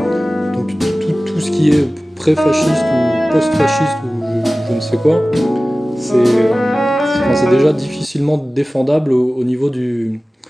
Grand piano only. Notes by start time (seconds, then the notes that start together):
Already playing: F3 A3 B3 D4 E4
0.81 A4
1.13 G4
1.42 F4
2.58 E3 A3
2.63 B3 C#4
2.69 G#4
3.99 F#5
4.21 E5
4.43 D#5
4.67 C#5
4.92 B4
5.11 A4
5.31 D3 A3
5.37 B3 C#4
5.43 F#4
7.14 D3 G#3
7.20 B3 C#4
7.25 F#4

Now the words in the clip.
donc tout, ce qui est pré-fasciste ou post-fasciste ou, je, ne sais quoi, c'est enfin, déjà difficilement défendable au, niveau du,